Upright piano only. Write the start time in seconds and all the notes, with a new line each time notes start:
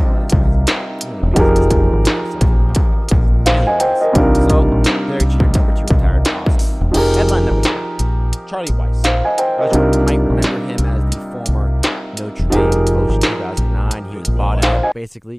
Already playing: C3 G3 D4 D#4 F4 A#4 D#5
1.33 F3 D#4 G4
1.38 G#4 A#4
3.46 C5 F5
3.67 D#5 G#5
3.80 C5 G5
4.01 A#4 D#5
4.12 C3 G3 D4 D#4
4.17 F4 A#4
6.91 F3 D#4 G4
6.96 G#4 A#4
9.04 C5 F5
9.25 D#5 G#5
9.38 C5 G5
9.59 A#4 D#5
9.70 C3 G3 D4 D#4
9.75 F4 A#4
12.50 F3 D#4 G4
12.54 G#4 A#4
14.62 C5 F5
14.83 D#5 G#5